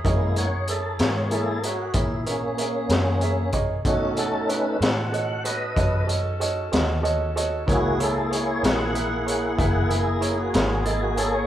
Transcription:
<<
  \new Staff \with { instrumentName = "Grand piano" } { \time 12/8 \key fis \mixolydian \tempo 4. = 63 <gis' ais' cis'' dis''>8 <gis' ais' cis'' fis''>8 <gis' ais' cis'' e''>8 <gis' ais' cis'' e''>8 <gis' ais' cis'' e''>8 <gis' ais' cis'' e''>8 <gis' ais' cis'' e''>8 <gis' ais' cis'' e''>8 <gis' ais' cis'' e''>8 <gis' ais' cis'' e''>8 <gis' ais' cis'' e''>8 <gis' ais' cis'' dis''>8 | <fis' a' cis'' dis''>8 <fis' a' cis'' fis''>8 <fis' a' cis'' fis''>8 <fis' a' cis'' fis''>8 <fis' a' cis'' dis''>8 <fis' a' cis'' fis''>8 <fis' a' cis'' dis''>8 <fis' a' cis'' dis''>8 <fis' a' cis'' dis''>8 <fis' a' cis'' dis''>8 <fis' a' cis'' dis''>8 <fis' a' cis'' dis''>8 | <e' gis' ais' cis''>8 <e' gis' ais' cis''>8 <e' gis' ais' cis''>8 <e' gis' ais' cis''>8 <e' gis' ais' e''>8 <e' gis' ais' cis''>8 <e' gis' ais' e''>8 <e' gis' ais' e''>8 <e' gis' ais' cis''>8 <e' gis' ais' cis''>8 <e' gis' ais' dis''>8 <e' gis' ais' cis''>8 | }
  \new Staff \with { instrumentName = "Tonewheel organ" } { \time 12/8 \key fis \mixolydian << { r8 cis''8 a'8 cis''8 a'8 fis'8 e'8 <ais cis'>2 r8 | fis'8 a'8 b'8 fis''4 <b' dis''>4 r2 r8 | fis'8 a'8 cis''8 fis''4 fis''4 r8 e'16 fis'16 e'16 fis'16 a'16 fis'16 a'16 cis''16 | } \\ { <gis ais e'>8 r4. <ais e' gis'>8 r2. r8 | <a cis' dis'>4. r1 r8 | <ais e' gis'>1. | } >> }
  \new Staff \with { instrumentName = "Horn section" } { \time 12/8 \key fis \mixolydian <ais e' gis'>1. | <cis' dis' a'>1. | <ais e' gis'>1. | }
  \new Staff \with { instrumentName = "Fingered electric bass" } { \clef bass \time 12/8 \key fis \mixolydian fis,4. gis,4. ais,4. fis,4. | b,4. a,4. fis,4. dis,4. | cis,4. ais,,4. fis,,4. gis,,4. | }
  \new DrumStaff \with { instrumentName = "Drums" } \drummode { \time 12/8 <hh bd>8 hh8 hh8 <hh sn>8 hh8 hh8 <hh bd>8 hh8 hh8 <hh sn>8 hh8 <hh bd>8 | <hh bd>8 hh8 hh8 <hh sn>8 hh8 hh8 <hh bd>8 hh8 hh8 <hh sn>8 hh8 hh8 | <hh bd>8 hh8 hh8 <hh sn>8 hh8 hh8 <hh bd>8 hh8 hh8 <hh sn>8 hh8 hh8 | }
>>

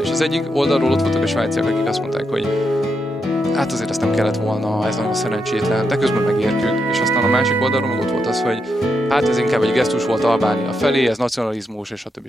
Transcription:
<<
  \new Staff \with { instrumentName = "Alto flute" } { \time 4/4 \key fis \minor \tempo 4 = 150 e'4 e'2 d'8 e'8~ | e'8 fis'8 gis'8 gis'8 a'8 gis'4 r8 | e'4 e'2 cis'8 dis'8~ | dis'8 fis'8 gis'8 gis'8 a'8 gis'4. |
e'4 e'4. r8 d'8 e'8~ | e'8 fis'4 gis'8 a'2~ | a'2. r4 | }
  \new Staff \with { instrumentName = "Flute" } { \time 4/4 \key fis \minor r1 | r1 | r1 | fis'2. gis'4 |
b'1 | a'2~ a'8 r8 fis'4 | fis'4 gis'4 fis'4 e'4 | }
  \new Staff \with { instrumentName = "Nylon-string guitar" } { \time 4/4 \key fis \minor << { <e b d'>4 r8 <e b d'>4 <e b d'>4. | <a e' gis'>4. r8 <a e' gis'>4 <a e' gis'>4 | <fis b e'>8 <fis b e'>4. <fis b e'>2 | <fis a dis'>4. r8 <fis a dis'>8 r8 <fis a dis'>8 r8 |
<gis b e'>8 <gis b e'>4 <gis b e'>8 <gis b e'>2 | <b e' a'>2 <b e' a'>4 <b e' a'>4 | <cis' dis' a'>8 <cis' dis' a'>4 <cis' dis' a'>8 <cis' dis' a'>4 <b d' gis'>8 r8 | } \\ { c2 g,2 | cis2 cis2 | d2 a,2 | bis,2 bis,2 |
cis2 gis,2 | fis2 cis2 | fis2 fis4 r4 | } >> }
>>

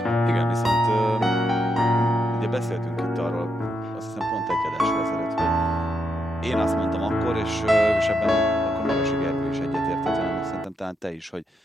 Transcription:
<<
  \new Staff \with { instrumentName = "Grand piano" } { \time 3/4 \key a \mixolydian \tempo 4 = 102 << { r4 ais''4 fis''8 g''8 | ais''4 r2 | r4 a''8 b''8 cis'''4 | a''2 r4 |
r4 e''4 cis''4 | cis''2 r4 | } \\ { r2. | r2. | r2. | r2. |
r2. | r4. a''8 fis''16 e''8. | } >> }
  \new Staff \with { instrumentName = "Grand piano" } { \time 3/4 \key a \mixolydian ais,2 <fis ais cis'>4 | ais,2 <ais cis' fis'>4 | a,2 <a cis' e'>4 | e,2 <a cis' e'>4 |
a,2 <a cis' e'>4 | cis2 <a cis' e'>4 | }
>>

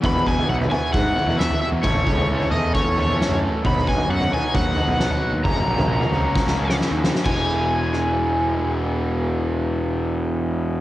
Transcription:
<<
  \new Staff \with { instrumentName = "Overdriven electric guitar" } { \time 4/4 \key e \major \tempo 4 = 133 b''8 gis''8 fis''8 gis''8 fis''4 e''8 e''8 | cis''4. dis''8 cis''4. r8 | b''8 gis''8 fis''8 gis''8 fis''2 | ais''2. r4 |
gis''1~ | gis''1 | }
  \new Staff \with { instrumentName = "Distorted electric guitar" } { \time 4/4 \key e \major <e, b, e b e' fis'>4 <e b e' fis'>8 <e b e' fis'>4 <e b e' fis'>8 <e, b, e b e' fis'>4 | <a, e a cis' a'>4 <e a cis' a'>8 <a cis' a'>4 <a cis' a'>8 <a, e a cis' a'>4 | <b, fis b dis' fis'>4 <fis b dis' fis'>8 <b dis' fis'>4 <b dis' fis'>8 <b, fis b dis' fis'>4 | <fis, cis fis ais cis' fis'>4 <fis ais cis' fis'>8 <fis ais cis' fis'>4 <fis ais cis' fis'>8 <fis, cis fis ais cis' fis'>4 |
<e, b, e gis b e'>1~ | <e, b, e gis b e'>1 | }
  \new Staff \with { instrumentName = "Picked electric bass" } { \clef bass \time 4/4 \key e \major e,4 b,,8 r8 gis,8 r16 e,8 r8 e,16 | a,,8 cis,4 e,8. e,4 fis,8 r16 | b,,4 fis,8 r8 dis,8 r16 b,,8 r8 dis,16 | fis,,8 ais,,4 cis,8. cis,4 dis,8 r16 |
e,,1~ | e,,1 | }
  \new DrumStaff \with { instrumentName = "Drums" } \drummode { \time 4/4 <bd tomfh>16 tomfh16 bd16 tomfh16 r16 tomfh16 tomfh8 <bd tomfh>8 tomfh16 tomfh16 sn16 tomfh8. | <bd tomfh>16 tomfh16 bd16 tomfh16 r16 tomfh16 tomfh8 <bd tomfh>8 tomfh16 tomfh16 sn16 tomfh8. | <bd tomfh>16 tomfh16 bd16 tomfh16 r16 tomfh16 tomfh8 <bd tomfh>8 tomfh16 tomfh16 sn16 tomfh8. | <bd tomfh>16 tomfh8 <tomfh toml>16 r16 tomfh16 tomfh8 <bd sn>16 sn8 sn16 sn8 sn16 sn16 |
<cymc bd>4 r8 ss8 r4 r4 | r4 r4 r4 r4 | }
>>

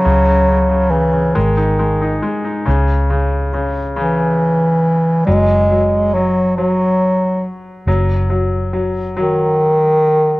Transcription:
<<
  \new Staff \with { instrumentName = "Grand piano" } { \clef bass \time 6/8 \key gis \minor \tempo 4. = 46 cis16 cis16 cis16 cis16 cis16 cis16 gis16 dis'16 gis16 dis'16 gis16 dis'16 | \key cis \dorian cis8 cis8 cis8 cis4. | fis8 fis8 fis8 fis4. | fis8 fis8 fis8 fis4. | }
  \new Staff \with { instrumentName = "Bass clarinet" } { \clef bass \time 6/8 \key gis \minor fis4 e8 dis4 r8 | \key cis \dorian r4. e4. | gis4 fis8 fis4 r8 | r4. dis4. | }
  \new Staff \with { instrumentName = "Fingered electric bass" } { \clef bass \time 6/8 \key gis \minor cis,4. gis,,4 r8 | \key cis \dorian cis,2. | fis,,2. | fis,,2. | }
>>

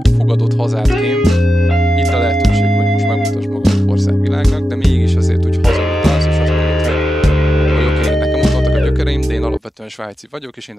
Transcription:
<<
  \new Staff \with { instrumentName = "Lead electric guitar" } { \time 12/8 \key bes \major \tempo 4. = 50 r4 aes'8 c''8 f''8 f''8 f''4 r2 | r4 <c'' ees''>8 <c'' ees''>8 <c'' ees''>8 <a' c''>8 <a' c''>8 <a' c''>8 ees''4 r4 | }
  \new Staff \with { instrumentName = "Tonewheel organ" } { \time 12/8 \key bes \major <c' d' aes'>1. | <ees' g' a'>1. | }
  \new Staff \with { instrumentName = "Fingered electric bass" } { \clef bass \time 12/8 \key bes \major bes,4. f,4. aes,4. g,4. | f,4. ees,4. d,4. c,4. | }
  \new DrumStaff \with { instrumentName = "Drums" } \drummode { \time 12/8 <hh bd>4 <hh bd>8 <hh sn>4 hh8 <hh bd>4 hh8 <hh sn>4 <hh bd sn>8 | <hh bd>4 <hh bd>8 <hh sn>4 hh8 <hh bd>4 hh8 <hh sn>4 hh8 | }
>>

